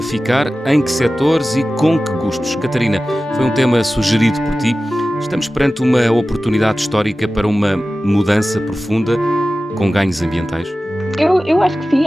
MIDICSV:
0, 0, Header, 1, 5, 480
1, 0, Start_track
1, 0, Key_signature, -1, "minor"
1, 0, Tempo, 456621
1, 112, Time_signature, 11, 3, 24, 8
1, 12670, End_track
2, 0, Start_track
2, 0, Title_t, "Clarinet"
2, 0, Program_c, 0, 71
2, 0, Note_on_c, 0, 65, 83
2, 100, Note_on_c, 0, 69, 83
2, 115, Note_off_c, 0, 65, 0
2, 334, Note_on_c, 0, 67, 71
2, 350, Note_off_c, 0, 69, 0
2, 562, Note_on_c, 0, 69, 79
2, 578, Note_off_c, 0, 67, 0
2, 801, Note_on_c, 0, 67, 86
2, 817, Note_off_c, 0, 69, 0
2, 1045, Note_on_c, 0, 70, 81
2, 1061, Note_off_c, 0, 67, 0
2, 1299, Note_on_c, 0, 69, 84
2, 1315, Note_off_c, 0, 70, 0
2, 1784, Note_on_c, 0, 67, 72
2, 1800, Note_off_c, 0, 69, 0
2, 2021, Note_on_c, 0, 69, 79
2, 2037, Note_off_c, 0, 67, 0
2, 2258, Note_on_c, 0, 67, 71
2, 2274, Note_off_c, 0, 69, 0
2, 2516, Note_on_c, 0, 65, 69
2, 2532, Note_off_c, 0, 67, 0
2, 2952, Note_off_c, 0, 65, 0
2, 3235, Note_on_c, 0, 67, 86
2, 3343, Note_off_c, 0, 67, 0
2, 3465, Note_on_c, 0, 64, 80
2, 3916, Note_off_c, 0, 64, 0
2, 4194, Note_on_c, 0, 62, 100
2, 5113, Note_off_c, 0, 62, 0
2, 5164, Note_on_c, 0, 65, 88
2, 5606, Note_off_c, 0, 65, 0
2, 5886, Note_on_c, 0, 69, 85
2, 5992, Note_off_c, 0, 69, 0
2, 6109, Note_on_c, 0, 69, 90
2, 6592, Note_on_c, 0, 67, 75
2, 6608, Note_off_c, 0, 69, 0
2, 6834, Note_on_c, 0, 65, 75
2, 6850, Note_off_c, 0, 67, 0
2, 7556, Note_off_c, 0, 65, 0
2, 8021, Note_on_c, 0, 67, 82
2, 8707, Note_off_c, 0, 67, 0
2, 8747, Note_on_c, 0, 69, 99
2, 9198, Note_off_c, 0, 69, 0
2, 9473, Note_on_c, 0, 65, 109
2, 10392, Note_off_c, 0, 65, 0
2, 10678, Note_on_c, 0, 64, 80
2, 11162, Note_on_c, 0, 69, 85
2, 11178, Note_off_c, 0, 64, 0
2, 11870, Note_on_c, 0, 67, 72
2, 11885, Note_off_c, 0, 69, 0
2, 12117, Note_on_c, 0, 64, 91
2, 12133, Note_off_c, 0, 67, 0
2, 12670, Note_off_c, 0, 64, 0
2, 12670, End_track
3, 0, Start_track
3, 0, Title_t, "Marimba"
3, 0, Program_c, 1, 12
3, 345, Note_on_c, 1, 60, 61
3, 503, Note_off_c, 1, 60, 0
3, 593, Note_on_c, 1, 69, 61
3, 748, Note_off_c, 1, 69, 0
3, 831, Note_on_c, 1, 60, 72
3, 987, Note_off_c, 1, 60, 0
3, 1065, Note_on_c, 1, 67, 70
3, 1378, Note_off_c, 1, 67, 0
3, 1547, Note_on_c, 1, 60, 69
3, 1860, Note_off_c, 1, 60, 0
3, 2034, Note_on_c, 1, 69, 63
3, 2344, Note_off_c, 1, 69, 0
3, 2505, Note_on_c, 1, 62, 64
3, 2663, Note_off_c, 1, 62, 0
3, 2982, Note_on_c, 1, 62, 64
3, 3141, Note_off_c, 1, 62, 0
3, 3225, Note_on_c, 1, 69, 60
3, 3383, Note_off_c, 1, 69, 0
3, 3467, Note_on_c, 1, 62, 73
3, 3625, Note_off_c, 1, 62, 0
3, 3708, Note_on_c, 1, 65, 66
3, 4021, Note_off_c, 1, 65, 0
3, 4181, Note_on_c, 1, 62, 69
3, 4496, Note_off_c, 1, 62, 0
3, 4671, Note_on_c, 1, 69, 64
3, 4983, Note_off_c, 1, 69, 0
3, 5148, Note_on_c, 1, 62, 60
3, 5306, Note_off_c, 1, 62, 0
3, 5629, Note_on_c, 1, 57, 61
3, 5786, Note_off_c, 1, 57, 0
3, 5870, Note_on_c, 1, 69, 53
3, 6183, Note_off_c, 1, 69, 0
3, 6349, Note_on_c, 1, 62, 63
3, 6662, Note_off_c, 1, 62, 0
3, 6833, Note_on_c, 1, 65, 67
3, 6989, Note_off_c, 1, 65, 0
3, 7078, Note_on_c, 1, 62, 66
3, 7388, Note_off_c, 1, 62, 0
3, 7552, Note_on_c, 1, 69, 67
3, 7709, Note_off_c, 1, 69, 0
3, 7793, Note_on_c, 1, 60, 58
3, 7949, Note_off_c, 1, 60, 0
3, 8267, Note_on_c, 1, 57, 62
3, 8425, Note_off_c, 1, 57, 0
3, 8514, Note_on_c, 1, 69, 59
3, 8825, Note_off_c, 1, 69, 0
3, 8994, Note_on_c, 1, 62, 66
3, 9306, Note_off_c, 1, 62, 0
3, 9473, Note_on_c, 1, 65, 68
3, 9629, Note_off_c, 1, 65, 0
3, 9711, Note_on_c, 1, 62, 68
3, 10023, Note_off_c, 1, 62, 0
3, 10196, Note_on_c, 1, 69, 69
3, 10351, Note_off_c, 1, 69, 0
3, 10427, Note_on_c, 1, 60, 62
3, 10585, Note_off_c, 1, 60, 0
3, 10919, Note_on_c, 1, 60, 64
3, 11073, Note_off_c, 1, 60, 0
3, 11155, Note_on_c, 1, 67, 58
3, 11465, Note_off_c, 1, 67, 0
3, 11636, Note_on_c, 1, 60, 64
3, 11946, Note_off_c, 1, 60, 0
3, 12114, Note_on_c, 1, 64, 69
3, 12269, Note_off_c, 1, 64, 0
3, 12357, Note_on_c, 1, 60, 68
3, 12666, Note_off_c, 1, 60, 0
3, 12670, End_track
4, 0, Start_track
4, 0, Title_t, "French horn"
4, 0, Program_c, 2, 60
4, 96, Note_on_c, 2, 60, 85
4, 2741, Note_on_c, 2, 62, 106
4, 2757, Note_off_c, 2, 60, 0
4, 5149, Note_off_c, 2, 62, 0
4, 12670, End_track
5, 0, Start_track
5, 0, Title_t, "Cello"
5, 0, Program_c, 3, 42
5, 114, Note_on_c, 3, 45, 85
5, 659, Note_off_c, 3, 45, 0
5, 835, Note_on_c, 3, 40, 81
5, 1380, Note_off_c, 3, 40, 0
5, 1544, Note_on_c, 3, 45, 87
5, 2264, Note_on_c, 3, 40, 85
5, 2280, Note_off_c, 3, 45, 0
5, 2631, Note_off_c, 3, 40, 0
5, 2746, Note_on_c, 3, 50, 89
5, 3295, Note_off_c, 3, 50, 0
5, 3459, Note_on_c, 3, 45, 82
5, 4011, Note_off_c, 3, 45, 0
5, 4190, Note_on_c, 3, 50, 88
5, 4909, Note_on_c, 3, 45, 84
5, 4924, Note_off_c, 3, 50, 0
5, 5275, Note_off_c, 3, 45, 0
5, 5392, Note_on_c, 3, 50, 83
5, 5575, Note_off_c, 3, 50, 0
5, 6107, Note_on_c, 3, 45, 76
5, 6657, Note_off_c, 3, 45, 0
5, 6827, Note_on_c, 3, 50, 73
5, 7376, Note_off_c, 3, 50, 0
5, 7554, Note_on_c, 3, 45, 75
5, 7919, Note_off_c, 3, 45, 0
5, 8036, Note_on_c, 3, 50, 76
5, 8218, Note_off_c, 3, 50, 0
5, 8757, Note_on_c, 3, 45, 76
5, 9303, Note_off_c, 3, 45, 0
5, 9481, Note_on_c, 3, 50, 79
5, 10025, Note_off_c, 3, 50, 0
5, 10200, Note_on_c, 3, 45, 80
5, 10562, Note_off_c, 3, 45, 0
5, 10687, Note_on_c, 3, 50, 82
5, 10864, Note_off_c, 3, 50, 0
5, 11396, Note_on_c, 3, 43, 74
5, 11941, Note_off_c, 3, 43, 0
5, 12120, Note_on_c, 3, 50, 82
5, 12663, Note_off_c, 3, 50, 0
5, 12670, End_track
0, 0, End_of_file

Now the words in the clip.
ficar? Em que setores e com que custos? Catarina, foi um tema sugerido por ti. Estamos perante uma oportunidade histórica para uma mudança profunda com ganhos ambientais? Eu, eu acho que sim,